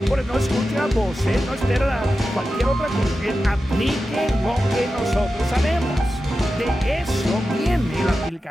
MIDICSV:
0, 0, Header, 1, 4, 480
1, 0, Start_track
1, 0, Tempo, 421644
1, 88, Time_signature, 4, 2, 24, 8
1, 9444, End_track
2, 0, Start_track
2, 0, Title_t, "Upright piano"
2, 0, Program_c, 0, 0
2, 373, Note_on_c, 0, 64, 81
2, 375, Note_on_c, 0, 67, 77
2, 378, Note_on_c, 0, 60, 83
2, 378, Note_on_c, 0, 72, 90
2, 470, Note_off_c, 0, 64, 0
2, 471, Note_off_c, 0, 67, 0
2, 473, Note_off_c, 0, 60, 0
2, 473, Note_off_c, 0, 72, 0
2, 857, Note_on_c, 0, 64, 64
2, 863, Note_on_c, 0, 67, 75
2, 865, Note_on_c, 0, 72, 88
2, 866, Note_on_c, 0, 60, 79
2, 953, Note_off_c, 0, 64, 0
2, 956, Note_off_c, 0, 67, 0
2, 956, Note_off_c, 0, 72, 0
2, 957, Note_off_c, 0, 60, 0
2, 1333, Note_on_c, 0, 67, 58
2, 1341, Note_on_c, 0, 72, 55
2, 1388, Note_off_c, 0, 67, 0
2, 1392, Note_off_c, 0, 72, 0
2, 1428, Note_on_c, 0, 67, 66
2, 1431, Note_on_c, 0, 60, 74
2, 1433, Note_on_c, 0, 64, 71
2, 1436, Note_on_c, 0, 72, 80
2, 1521, Note_off_c, 0, 67, 0
2, 1523, Note_off_c, 0, 60, 0
2, 1524, Note_off_c, 0, 64, 0
2, 1525, Note_off_c, 0, 72, 0
2, 1833, Note_on_c, 0, 60, 85
2, 1833, Note_on_c, 0, 72, 90
2, 1835, Note_on_c, 0, 67, 73
2, 1839, Note_on_c, 0, 64, 85
2, 1921, Note_off_c, 0, 60, 0
2, 1921, Note_off_c, 0, 72, 0
2, 1922, Note_off_c, 0, 67, 0
2, 1924, Note_off_c, 0, 64, 0
2, 2029, Note_on_c, 0, 72, 89
2, 2174, Note_off_c, 0, 72, 0
2, 2194, Note_on_c, 0, 75, 82
2, 2296, Note_on_c, 0, 60, 76
2, 2298, Note_on_c, 0, 67, 75
2, 2298, Note_on_c, 0, 72, 85
2, 2299, Note_on_c, 0, 64, 71
2, 2337, Note_off_c, 0, 75, 0
2, 2360, Note_on_c, 0, 79, 82
2, 2393, Note_off_c, 0, 60, 0
2, 2394, Note_off_c, 0, 64, 0
2, 2394, Note_off_c, 0, 67, 0
2, 2394, Note_off_c, 0, 72, 0
2, 2501, Note_off_c, 0, 79, 0
2, 2538, Note_on_c, 0, 82, 73
2, 2670, Note_off_c, 0, 82, 0
2, 2692, Note_on_c, 0, 84, 82
2, 2792, Note_on_c, 0, 60, 69
2, 2793, Note_on_c, 0, 67, 60
2, 2795, Note_on_c, 0, 64, 59
2, 2795, Note_on_c, 0, 72, 76
2, 2827, Note_off_c, 0, 84, 0
2, 2862, Note_on_c, 0, 87, 82
2, 2881, Note_off_c, 0, 60, 0
2, 2881, Note_off_c, 0, 67, 0
2, 2882, Note_off_c, 0, 64, 0
2, 2883, Note_off_c, 0, 72, 0
2, 2992, Note_off_c, 0, 87, 0
2, 3003, Note_on_c, 0, 84, 118
2, 3276, Note_on_c, 0, 67, 43
2, 3281, Note_on_c, 0, 72, 52
2, 3320, Note_off_c, 0, 67, 0
2, 3323, Note_off_c, 0, 72, 0
2, 3355, Note_on_c, 0, 67, 62
2, 3359, Note_on_c, 0, 72, 75
2, 3363, Note_on_c, 0, 60, 75
2, 3363, Note_on_c, 0, 64, 63
2, 3446, Note_off_c, 0, 67, 0
2, 3447, Note_off_c, 0, 72, 0
2, 3449, Note_off_c, 0, 60, 0
2, 3449, Note_off_c, 0, 64, 0
2, 3729, Note_on_c, 0, 64, 75
2, 3730, Note_on_c, 0, 72, 82
2, 3732, Note_on_c, 0, 60, 75
2, 3737, Note_on_c, 0, 67, 76
2, 3829, Note_off_c, 0, 64, 0
2, 3830, Note_off_c, 0, 72, 0
2, 3831, Note_off_c, 0, 60, 0
2, 3833, Note_off_c, 0, 67, 0
2, 4218, Note_on_c, 0, 67, 74
2, 4221, Note_on_c, 0, 72, 95
2, 4222, Note_on_c, 0, 60, 89
2, 4223, Note_on_c, 0, 64, 76
2, 4314, Note_off_c, 0, 67, 0
2, 4315, Note_off_c, 0, 72, 0
2, 4316, Note_off_c, 0, 60, 0
2, 4316, Note_off_c, 0, 64, 0
2, 4384, Note_off_c, 0, 84, 0
2, 4697, Note_on_c, 0, 78, 72
2, 4701, Note_on_c, 0, 67, 58
2, 4705, Note_on_c, 0, 60, 60
2, 4706, Note_on_c, 0, 64, 58
2, 4706, Note_on_c, 0, 72, 75
2, 4738, Note_off_c, 0, 78, 0
2, 4751, Note_on_c, 0, 79, 104
2, 4796, Note_off_c, 0, 67, 0
2, 4797, Note_off_c, 0, 60, 0
2, 4798, Note_off_c, 0, 64, 0
2, 4798, Note_off_c, 0, 72, 0
2, 4896, Note_off_c, 0, 79, 0
2, 4896, Note_on_c, 0, 76, 94
2, 5048, Note_off_c, 0, 76, 0
2, 5058, Note_on_c, 0, 79, 86
2, 5185, Note_on_c, 0, 72, 46
2, 5188, Note_on_c, 0, 67, 46
2, 5209, Note_off_c, 0, 79, 0
2, 5221, Note_on_c, 0, 76, 84
2, 5234, Note_off_c, 0, 72, 0
2, 5236, Note_off_c, 0, 67, 0
2, 5269, Note_on_c, 0, 60, 63
2, 5269, Note_on_c, 0, 67, 67
2, 5269, Note_on_c, 0, 72, 80
2, 5270, Note_on_c, 0, 64, 58
2, 5337, Note_on_c, 0, 78, 69
2, 5362, Note_off_c, 0, 72, 0
2, 5363, Note_off_c, 0, 60, 0
2, 5363, Note_off_c, 0, 64, 0
2, 5363, Note_off_c, 0, 67, 0
2, 5371, Note_off_c, 0, 76, 0
2, 5373, Note_off_c, 0, 78, 0
2, 5390, Note_on_c, 0, 79, 93
2, 5535, Note_off_c, 0, 79, 0
2, 5551, Note_on_c, 0, 76, 85
2, 5662, Note_on_c, 0, 64, 59
2, 5663, Note_on_c, 0, 60, 74
2, 5663, Note_on_c, 0, 70, 78
2, 5672, Note_on_c, 0, 67, 59
2, 5696, Note_off_c, 0, 76, 0
2, 5708, Note_on_c, 0, 77, 99
2, 5756, Note_off_c, 0, 60, 0
2, 5756, Note_off_c, 0, 64, 0
2, 5756, Note_off_c, 0, 70, 0
2, 5761, Note_off_c, 0, 67, 0
2, 6136, Note_on_c, 0, 65, 64
2, 6137, Note_on_c, 0, 60, 69
2, 6137, Note_on_c, 0, 69, 68
2, 6141, Note_on_c, 0, 72, 75
2, 6165, Note_off_c, 0, 77, 0
2, 6233, Note_off_c, 0, 60, 0
2, 6233, Note_off_c, 0, 65, 0
2, 6233, Note_off_c, 0, 69, 0
2, 6235, Note_off_c, 0, 72, 0
2, 6619, Note_on_c, 0, 60, 81
2, 6619, Note_on_c, 0, 65, 78
2, 6620, Note_on_c, 0, 72, 89
2, 6623, Note_on_c, 0, 69, 64
2, 6714, Note_off_c, 0, 60, 0
2, 6714, Note_off_c, 0, 65, 0
2, 6714, Note_off_c, 0, 72, 0
2, 6716, Note_off_c, 0, 69, 0
2, 6780, Note_on_c, 0, 78, 74
2, 6815, Note_off_c, 0, 78, 0
2, 6826, Note_on_c, 0, 79, 99
2, 7107, Note_on_c, 0, 72, 51
2, 7108, Note_on_c, 0, 69, 44
2, 7154, Note_off_c, 0, 72, 0
2, 7155, Note_off_c, 0, 69, 0
2, 7175, Note_on_c, 0, 60, 69
2, 7178, Note_on_c, 0, 69, 59
2, 7179, Note_on_c, 0, 65, 61
2, 7182, Note_on_c, 0, 72, 79
2, 7274, Note_off_c, 0, 60, 0
2, 7276, Note_off_c, 0, 69, 0
2, 7277, Note_off_c, 0, 65, 0
2, 7278, Note_off_c, 0, 72, 0
2, 7283, Note_off_c, 0, 79, 0
2, 7295, Note_on_c, 0, 75, 93
2, 7443, Note_off_c, 0, 75, 0
2, 7460, Note_on_c, 0, 75, 86
2, 7564, Note_on_c, 0, 72, 74
2, 7565, Note_on_c, 0, 60, 68
2, 7568, Note_on_c, 0, 65, 65
2, 7571, Note_on_c, 0, 69, 69
2, 7609, Note_off_c, 0, 75, 0
2, 7615, Note_on_c, 0, 79, 106
2, 7666, Note_off_c, 0, 60, 0
2, 7666, Note_off_c, 0, 72, 0
2, 7668, Note_off_c, 0, 65, 0
2, 7669, Note_off_c, 0, 69, 0
2, 8055, Note_on_c, 0, 72, 89
2, 8056, Note_on_c, 0, 60, 82
2, 8057, Note_on_c, 0, 67, 66
2, 8058, Note_on_c, 0, 64, 68
2, 8151, Note_off_c, 0, 60, 0
2, 8151, Note_off_c, 0, 72, 0
2, 8152, Note_off_c, 0, 64, 0
2, 8152, Note_off_c, 0, 67, 0
2, 8528, Note_on_c, 0, 67, 83
2, 8530, Note_on_c, 0, 60, 85
2, 8533, Note_on_c, 0, 72, 88
2, 8536, Note_on_c, 0, 64, 79
2, 8541, Note_off_c, 0, 79, 0
2, 8627, Note_off_c, 0, 67, 0
2, 8628, Note_off_c, 0, 60, 0
2, 8630, Note_off_c, 0, 72, 0
2, 8631, Note_off_c, 0, 64, 0
2, 9009, Note_on_c, 0, 67, 51
2, 9016, Note_on_c, 0, 72, 52
2, 9056, Note_on_c, 0, 82, 89
2, 9064, Note_off_c, 0, 67, 0
2, 9067, Note_off_c, 0, 72, 0
2, 9095, Note_on_c, 0, 60, 68
2, 9101, Note_on_c, 0, 67, 67
2, 9103, Note_on_c, 0, 64, 61
2, 9108, Note_on_c, 0, 72, 72
2, 9193, Note_off_c, 0, 60, 0
2, 9196, Note_off_c, 0, 67, 0
2, 9197, Note_off_c, 0, 64, 0
2, 9199, Note_off_c, 0, 72, 0
2, 9201, Note_on_c, 0, 75, 92
2, 9206, Note_off_c, 0, 82, 0
2, 9358, Note_off_c, 0, 75, 0
2, 9367, Note_on_c, 0, 79, 82
2, 9444, Note_off_c, 0, 79, 0
2, 9444, End_track
3, 0, Start_track
3, 0, Title_t, "Upright bass"
3, 0, Program_c, 1, 32
3, 80, Note_on_c, 1, 36, 89
3, 273, Note_off_c, 1, 36, 0
3, 407, Note_on_c, 1, 43, 80
3, 510, Note_off_c, 1, 43, 0
3, 572, Note_on_c, 1, 45, 100
3, 869, Note_off_c, 1, 45, 0
3, 1042, Note_on_c, 1, 46, 89
3, 1235, Note_off_c, 1, 46, 0
3, 1363, Note_on_c, 1, 43, 96
3, 1468, Note_off_c, 1, 43, 0
3, 1526, Note_on_c, 1, 40, 86
3, 1718, Note_off_c, 1, 40, 0
3, 1854, Note_on_c, 1, 43, 91
3, 1955, Note_off_c, 1, 43, 0
3, 2002, Note_on_c, 1, 36, 84
3, 2195, Note_off_c, 1, 36, 0
3, 2332, Note_on_c, 1, 43, 87
3, 2434, Note_off_c, 1, 43, 0
3, 2502, Note_on_c, 1, 45, 92
3, 2796, Note_off_c, 1, 45, 0
3, 2969, Note_on_c, 1, 46, 89
3, 3160, Note_off_c, 1, 46, 0
3, 3296, Note_on_c, 1, 43, 97
3, 3397, Note_off_c, 1, 43, 0
3, 3450, Note_on_c, 1, 40, 87
3, 3641, Note_off_c, 1, 40, 0
3, 3760, Note_on_c, 1, 43, 83
3, 3867, Note_off_c, 1, 43, 0
3, 3925, Note_on_c, 1, 36, 96
3, 4118, Note_off_c, 1, 36, 0
3, 4237, Note_on_c, 1, 43, 88
3, 4344, Note_off_c, 1, 43, 0
3, 4402, Note_on_c, 1, 45, 88
3, 4702, Note_off_c, 1, 45, 0
3, 4886, Note_on_c, 1, 46, 90
3, 5079, Note_off_c, 1, 46, 0
3, 5195, Note_on_c, 1, 43, 92
3, 5303, Note_off_c, 1, 43, 0
3, 5367, Note_on_c, 1, 40, 75
3, 5559, Note_off_c, 1, 40, 0
3, 5661, Note_on_c, 1, 43, 87
3, 5773, Note_off_c, 1, 43, 0
3, 5841, Note_on_c, 1, 29, 83
3, 6034, Note_off_c, 1, 29, 0
3, 6139, Note_on_c, 1, 36, 78
3, 6252, Note_off_c, 1, 36, 0
3, 6328, Note_on_c, 1, 38, 85
3, 6626, Note_off_c, 1, 38, 0
3, 6798, Note_on_c, 1, 38, 84
3, 6992, Note_off_c, 1, 38, 0
3, 7102, Note_on_c, 1, 36, 83
3, 7213, Note_off_c, 1, 36, 0
3, 7278, Note_on_c, 1, 33, 92
3, 7472, Note_off_c, 1, 33, 0
3, 7596, Note_on_c, 1, 36, 96
3, 7703, Note_off_c, 1, 36, 0
3, 7756, Note_on_c, 1, 36, 89
3, 7950, Note_off_c, 1, 36, 0
3, 8070, Note_on_c, 1, 43, 84
3, 8178, Note_off_c, 1, 43, 0
3, 8245, Note_on_c, 1, 45, 93
3, 8543, Note_off_c, 1, 45, 0
3, 8727, Note_on_c, 1, 46, 101
3, 8917, Note_off_c, 1, 46, 0
3, 9039, Note_on_c, 1, 43, 93
3, 9144, Note_off_c, 1, 43, 0
3, 9206, Note_on_c, 1, 40, 91
3, 9396, Note_off_c, 1, 40, 0
3, 9444, End_track
4, 0, Start_track
4, 0, Title_t, "Drums"
4, 78, Note_on_c, 9, 36, 109
4, 78, Note_on_c, 9, 51, 84
4, 192, Note_off_c, 9, 36, 0
4, 192, Note_off_c, 9, 51, 0
4, 388, Note_on_c, 9, 51, 62
4, 502, Note_off_c, 9, 51, 0
4, 560, Note_on_c, 9, 51, 81
4, 579, Note_on_c, 9, 38, 99
4, 673, Note_off_c, 9, 51, 0
4, 693, Note_off_c, 9, 38, 0
4, 878, Note_on_c, 9, 51, 63
4, 992, Note_off_c, 9, 51, 0
4, 1040, Note_on_c, 9, 36, 111
4, 1040, Note_on_c, 9, 51, 84
4, 1060, Note_on_c, 9, 38, 32
4, 1154, Note_off_c, 9, 36, 0
4, 1154, Note_off_c, 9, 51, 0
4, 1173, Note_off_c, 9, 38, 0
4, 1354, Note_on_c, 9, 51, 65
4, 1468, Note_off_c, 9, 51, 0
4, 1524, Note_on_c, 9, 36, 74
4, 1529, Note_on_c, 9, 51, 84
4, 1548, Note_on_c, 9, 38, 109
4, 1637, Note_off_c, 9, 36, 0
4, 1643, Note_off_c, 9, 51, 0
4, 1662, Note_off_c, 9, 38, 0
4, 1834, Note_on_c, 9, 51, 64
4, 1947, Note_off_c, 9, 51, 0
4, 2001, Note_on_c, 9, 51, 86
4, 2004, Note_on_c, 9, 36, 113
4, 2115, Note_off_c, 9, 51, 0
4, 2118, Note_off_c, 9, 36, 0
4, 2321, Note_on_c, 9, 51, 57
4, 2435, Note_off_c, 9, 51, 0
4, 2482, Note_on_c, 9, 51, 88
4, 2501, Note_on_c, 9, 38, 114
4, 2596, Note_off_c, 9, 51, 0
4, 2615, Note_off_c, 9, 38, 0
4, 2792, Note_on_c, 9, 51, 67
4, 2906, Note_off_c, 9, 51, 0
4, 2964, Note_on_c, 9, 51, 87
4, 2965, Note_on_c, 9, 36, 116
4, 3078, Note_off_c, 9, 51, 0
4, 3079, Note_off_c, 9, 36, 0
4, 3277, Note_on_c, 9, 51, 55
4, 3297, Note_on_c, 9, 38, 36
4, 3391, Note_off_c, 9, 51, 0
4, 3410, Note_off_c, 9, 38, 0
4, 3446, Note_on_c, 9, 36, 73
4, 3447, Note_on_c, 9, 51, 69
4, 3467, Note_on_c, 9, 38, 103
4, 3560, Note_off_c, 9, 36, 0
4, 3561, Note_off_c, 9, 51, 0
4, 3580, Note_off_c, 9, 38, 0
4, 3757, Note_on_c, 9, 51, 60
4, 3871, Note_off_c, 9, 51, 0
4, 3925, Note_on_c, 9, 36, 107
4, 3928, Note_on_c, 9, 51, 86
4, 4039, Note_off_c, 9, 36, 0
4, 4042, Note_off_c, 9, 51, 0
4, 4239, Note_on_c, 9, 51, 57
4, 4353, Note_off_c, 9, 51, 0
4, 4405, Note_on_c, 9, 51, 87
4, 4424, Note_on_c, 9, 38, 103
4, 4518, Note_off_c, 9, 51, 0
4, 4538, Note_off_c, 9, 38, 0
4, 4714, Note_on_c, 9, 51, 66
4, 4828, Note_off_c, 9, 51, 0
4, 4881, Note_on_c, 9, 36, 106
4, 4885, Note_on_c, 9, 51, 83
4, 4995, Note_off_c, 9, 36, 0
4, 4999, Note_off_c, 9, 51, 0
4, 5193, Note_on_c, 9, 51, 68
4, 5307, Note_off_c, 9, 51, 0
4, 5357, Note_on_c, 9, 51, 83
4, 5377, Note_on_c, 9, 38, 97
4, 5471, Note_off_c, 9, 51, 0
4, 5491, Note_off_c, 9, 38, 0
4, 5669, Note_on_c, 9, 51, 67
4, 5783, Note_off_c, 9, 51, 0
4, 5838, Note_on_c, 9, 36, 112
4, 5839, Note_on_c, 9, 51, 95
4, 5952, Note_off_c, 9, 36, 0
4, 5953, Note_off_c, 9, 51, 0
4, 6142, Note_on_c, 9, 51, 65
4, 6256, Note_off_c, 9, 51, 0
4, 6316, Note_on_c, 9, 51, 91
4, 6336, Note_on_c, 9, 38, 114
4, 6430, Note_off_c, 9, 51, 0
4, 6450, Note_off_c, 9, 38, 0
4, 6618, Note_on_c, 9, 51, 64
4, 6732, Note_off_c, 9, 51, 0
4, 6797, Note_on_c, 9, 36, 119
4, 6801, Note_on_c, 9, 51, 85
4, 6911, Note_off_c, 9, 36, 0
4, 6915, Note_off_c, 9, 51, 0
4, 7105, Note_on_c, 9, 51, 67
4, 7218, Note_off_c, 9, 51, 0
4, 7276, Note_on_c, 9, 51, 85
4, 7278, Note_on_c, 9, 36, 74
4, 7295, Note_on_c, 9, 38, 108
4, 7390, Note_off_c, 9, 51, 0
4, 7392, Note_off_c, 9, 36, 0
4, 7409, Note_off_c, 9, 38, 0
4, 7587, Note_on_c, 9, 51, 60
4, 7700, Note_off_c, 9, 51, 0
4, 7756, Note_on_c, 9, 51, 83
4, 7757, Note_on_c, 9, 36, 106
4, 7869, Note_off_c, 9, 51, 0
4, 7871, Note_off_c, 9, 36, 0
4, 8067, Note_on_c, 9, 51, 53
4, 8087, Note_on_c, 9, 38, 32
4, 8181, Note_off_c, 9, 51, 0
4, 8200, Note_off_c, 9, 38, 0
4, 8235, Note_on_c, 9, 51, 76
4, 8255, Note_on_c, 9, 38, 106
4, 8349, Note_off_c, 9, 51, 0
4, 8369, Note_off_c, 9, 38, 0
4, 8542, Note_on_c, 9, 51, 57
4, 8656, Note_off_c, 9, 51, 0
4, 8716, Note_on_c, 9, 51, 92
4, 8722, Note_on_c, 9, 36, 110
4, 8830, Note_off_c, 9, 51, 0
4, 8835, Note_off_c, 9, 36, 0
4, 9038, Note_on_c, 9, 51, 64
4, 9058, Note_on_c, 9, 38, 34
4, 9152, Note_off_c, 9, 51, 0
4, 9171, Note_off_c, 9, 38, 0
4, 9205, Note_on_c, 9, 36, 86
4, 9210, Note_on_c, 9, 51, 81
4, 9230, Note_on_c, 9, 38, 100
4, 9319, Note_off_c, 9, 36, 0
4, 9324, Note_off_c, 9, 51, 0
4, 9343, Note_off_c, 9, 38, 0
4, 9444, End_track
0, 0, End_of_file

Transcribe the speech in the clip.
Por eso no escuche las voces, no espera cualquier otra cosa. Eh, aplique lo que nosotros sabemos. De eso viene la,